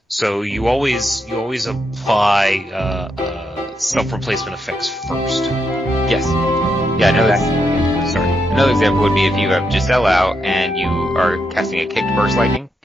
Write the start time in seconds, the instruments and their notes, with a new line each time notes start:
0.53 double bass section C2, cello section C3
0.91 viola section E4, violin section G4 C5
1.30 viola section E4, violin section G4 C5
1.68 double bass section C2, cello section C3
2.05 viola section F4, violin section G4 B4
2.42 viola section F4, violin section G4 B4
2.80 double bass section C2, cello section C3
3.18 viola section E4, violin section G4 C5
3.56 viola section E4, violin section G4 C5
3.94 double bass section C2, cello section C3
4.32 viola section F4, violin section G4 B4
4.70 viola section F4, violin section G4 B4, flute G5
5.09 double bass section C2, cello section C3, french horn section C4 G4, viola section C4, violin section G4 E5, flute E5
5.28 violin section E4 C5, viola section E4
5.48 double bass section C2, cello section C3, viola section C4, violin section G4 E5
5.67 viola section E4, violin section E4 C5, flute F5
5.86 double bass section C2, cello section C3, viola section C4, violin section G4 E5, flute G5
6.06 viola section E4, violin section E4 C5
6.25 double bass section E1, cello section E2, viola section C4, violin section G4 E5, flute C6
6.43 violin section E4 C5, viola section E4
6.61 double bass section E1, cello section E2, viola section C4, violin section G4 E5
6.80 violin section E4 C5, viola section E4
7.00 double bass section E1, cello section E2, viola section C4, violin section G4 E5, flute G5
7.19 violin section E4 C5, viola section E4
7.36 double bass section E1, cello section E2, french horn section D4 G#4, viola section E4, violin section G#4 D5, flute E5
7.56 viola section D4, violin section E4 B4
7.75 double bass section E1, cello section E2, viola section E4, violin section G#4 D5
7.94 viola section D4, violin section E4 B4, flute G#5
8.13 double bass section F1, cello section F2, viola section A3, french horn section C4 A4, violin section F4 C5, flute A5
8.32 viola section C4, violin section A4
8.52 double bass section G1, cello section G2, viola section B3, violin section D4 B4, french horn section D4 G4, flute B5
8.72 viola section G3, violin section B3 G4
8.91 double bass section G1, cello section G2, viola section B3, violin section D4 E5
9.10 viola section G3, violin section B3 D5
9.30 double bass section G1, cello section G2, viola section B3, violin section D4 C5, french horn section D4 G4, flute G5
9.49 viola section G3, violin section B3 B4
9.69 double bass section C2, cello section C2, french horn section C4 G4, flute E5
10.07 viola section G3, violin section E4 G4
10.27 flute F5
10.46 viola section G3, violin section E4 G4, flute G5
10.83 double bass section E1, cello section E2, flute C6
11.21 viola section G3, violin section E4 G4
11.58 viola section G3, violin section E4 G4
11.96 double bass section C2, cello section C2, viola section A3, french horn section C4 G4, violin section E4 G4, flute A5
12.52 flute G5